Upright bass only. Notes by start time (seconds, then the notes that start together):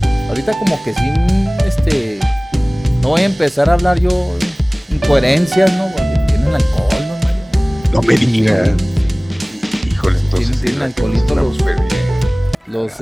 0.04 A1
0.97 A1
1.78 G1
2.54 A1
2.85 B1
3.66 C#2
4.91 C#2
5.04 D2
5.98 D2
6.78 C2
7.54 D2
7.85 E2
8.66 F#2
9.91 F#1
10.04 G1
10.97 A1
11.29 D2
11.91 B1
12.23 F#1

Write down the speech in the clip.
ahorita como que sí, este, no voy a empezar a hablar yo incoherencias, ¿no? Porque tienen alcohol, don Mario. No me digas. Sí, Híjole, entonces. Tienen, alcoholito los. Los,